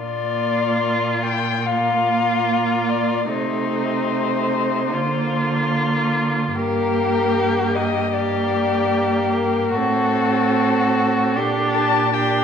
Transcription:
0.00 A#2 A#3 F4 D5
1.24 G5
1.64 A#3 F4 F5
2.90 D5
3.31 C3 A3 D#4 C5
4.94 D3 A#3 F4
6.55 G2 A#3 G4 A#4
7.76 D#5
8.14 A#3 G4 D5
9.35 A#4
9.75 A2 C4 F#4 A4
11.35 A#2 D4 G4
11.75 A5
12.14 D4 G4 G5

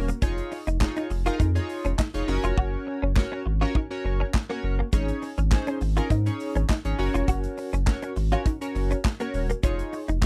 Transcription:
Already playing: D#1
0.08 A#3, closed hi-hat, shaker
0.22 F1 C#4 D#4 F4 G#4 C#5, kick, closed hi-hat, shaker
0.38 closed hi-hat, shaker
0.52 muted clean electric guitar stroke, open hi-hat, shaker
0.67 F1 D#4, closed hi-hat, shaker
0.81 D#4 F4 G#4 C#5, kick, snare, clap, closed hi-hat, shaker
0.96 D#4, closed hi-hat, shaker
1.10 F1, muted clean electric guitar stroke, open hi-hat, shaker
1.26 D#4 F4 G#4 A#4, closed hi-hat, shaker
1.40 F2 D#4, kick, closed hi-hat, shaker
1.55 D#4 F4 G#4 C#5, muted clean electric guitar stroke, closed hi-hat, shaker
1.69 open hi-hat, shaker
1.85 F1 C#4, closed hi-hat, shaker
1.99 D#4, kick, snare, clap, closed hi-hat, shaker
2.14 F1 D#4 F4 G#4 C#5, closed hi-hat, shaker
2.28 F#1 C#4 F#4 A#4 C#5, muted clean electric guitar stroke, open hi-hat, shaker
2.44 F1 F4, closed hi-hat, shaker
2.58 F#1 F#4, kick
2.87 muted clean electric guitar stroke
3.02 F#1 C#4
3.16 C#4 F#4 A#4 C#5, kick, snare, clap
3.32 C#4
3.46 G#1, muted clean electric guitar stroke
3.61 C#4 F4 F#4 A#4 C#5
3.75 D#4, kick
3.90 C#4 F#4 A#4 C#5
4.05 F#1, muted clean electric guitar stroke
4.20 C#4
4.34 kick, snare, clap
4.49 A#3 C#4 F#4 A#4 C#5
4.63 F#1, muted clean electric guitar stroke
4.79 A#3
4.93 G#1 G#3 C#4 D#4 G#4 C#5, kick, closed hi-hat, shaker
5.08 closed hi-hat, shaker
5.22 muted clean electric guitar stroke, open hi-hat, shaker
5.38 G#1 C#4, closed hi-hat, shaker
5.52 C#4 D#4 G#4 C5, kick, snare, clap, closed hi-hat, shaker
5.67 C#4, closed hi-hat, shaker
5.81 G#1, muted clean electric guitar stroke, open hi-hat, shaker
5.97 C#4 D#4 F4 G#4 A#4, closed hi-hat, shaker
6.10 G#2 D#4, kick, closed hi-hat, shaker
6.26 C#4 D#4 G#4 C#5, muted clean electric guitar stroke, closed hi-hat, shaker
6.40 open hi-hat, shaker
6.55 G#1 C#4, closed hi-hat, shaker
6.69 D#4, kick, snare, clap, closed hi-hat, shaker
6.85 G#1 C#4 D#4 G#4 C#5, closed hi-hat, shaker
6.99 F#1 C#4 F#4 A#4 C#5, muted clean electric guitar stroke, open hi-hat, shaker
7.14 F1 F4, closed hi-hat, shaker
7.28 F#1 F#4, kick, closed hi-hat, shaker
7.44 closed hi-hat, shaker
7.58 muted clean electric guitar stroke, open hi-hat, shaker
7.73 F#1 C#4, closed hi-hat, shaker
7.87 C#4 F#4 A#4 C#5, kick, snare, clap, closed hi-hat, shaker
8.02 C#4, closed hi-hat, shaker
8.16 G#1, muted clean electric guitar stroke, open hi-hat, shaker
8.32 C#4 F4 F#4 A#4 C#5, closed hi-hat, shaker
8.46 D#4, kick, closed hi-hat, shaker
8.61 C#4 F#4 A#4 C#5, closed hi-hat, shaker
8.75 F#1, muted clean electric guitar stroke, open hi-hat, shaker
8.91 C#4, closed hi-hat, shaker
9.05 kick, snare, clap, closed hi-hat, shaker
9.20 A#3 C#4 F#4 A#4 C#5, closed hi-hat, shaker
9.34 D#1, muted clean electric guitar stroke, open hi-hat, shaker
9.50 A#3, closed hi-hat, shaker
9.63 F1 C#4 D#4 F4 G#4 C#5, kick, closed hi-hat, shaker
9.79 closed hi-hat, shaker
9.93 muted clean electric guitar stroke, open hi-hat, shaker
10.08 F1 D#4, closed hi-hat, shaker
10.22 D#4 F4 G#4 C#5, kick, clap, closed hi-hat, shaker

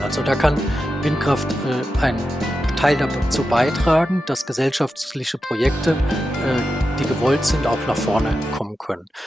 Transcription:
Already playing: G1 G4
0.09 G3 A3 D4 G4 D5, closed hi-hat
0.33 closed hi-hat
0.45 G2, kick
0.56 G3 A3 D4 G4, snare, closed hi-hat
0.68 G1, kick
0.78 A3 D4 G4 C5, closed hi-hat
1.02 G3 A3 D4 G4 D5, closed hi-hat
1.25 A3 D4 G4, closed hi-hat
1.37 closed hi-hat
1.48 G3 A3 D4 G4, snare, closed hi-hat
1.72 A3 D4 G4, closed hi-hat
1.83 closed hi-hat
1.94 F1 F3 A3 C4 F4, kick, closed hi-hat
2.18 closed hi-hat
2.29 closed hi-hat
2.40 F3 A3 C4 F4 B4, snare, closed hi-hat
2.64 C2 A3 C4 F4 C5, kick, closed hi-hat
2.87 F3 A3 C4 F4 E5, closed hi-hat
3.10 A3 C4 F4, closed hi-hat
3.22 F1, kick, snare, closed hi-hat
3.33 F3 A3 C4 F4, snare, closed hi-hat
3.56 G1 A3 C4 F4 F5, closed hi-hat
3.68 closed hi-hat
3.79 D5, kick, crash
5.43 C5
5.65 G1 G2 D3 F3 B3 D4, kick, crash
5.88 G2 D3 F3 B3 D4, ride
6.00 G1, kick
6.09 G2 D3 F3 B3 D4 G5, snare, ride
6.34 G2 D3 F3 B3 D4 F5, ride
6.54 G2 D3 F5, ride
6.58 F3 B3 D4
6.80 G1 G2 D3 F3 B3 D4, kick, ride
7.03 G2 D3 F3 B3 D4, snare, ride
7.25 G2 D3 F3 B3 D4 D5, ride
7.49 D2 D3 F3 A3 D4 C5, kick, ride
7.72 D3 F3 A3 D4, ride
7.95 D3 F3 A3 D4, snare, ride
8.18 D3 F3 A3 D4, kick, ride
8.31 D2, kick
8.42 D3 F3 A3 D4, ride

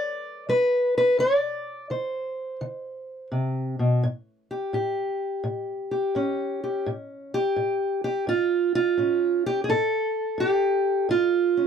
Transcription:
Already playing: G3 D5
0.49 G3 B4
0.98 B4
1.19 D3 D5
1.90 D3 C5
2.61 D3
3.32 C3
3.79 B2
4.03 A2
4.51 G4
4.73 A2 G4
5.44 A2
5.91 G4
6.15 A2 C#4
6.64 G4
6.86 A2
7.34 G4
7.56 A2
8.04 G4
8.27 A2 F4
8.75 F4
8.97 A2 C#4
9.46 G4
9.64 G#4
9.69 A2 A4
10.38 A2 G4
11.09 A2 F4
11.57 C#4

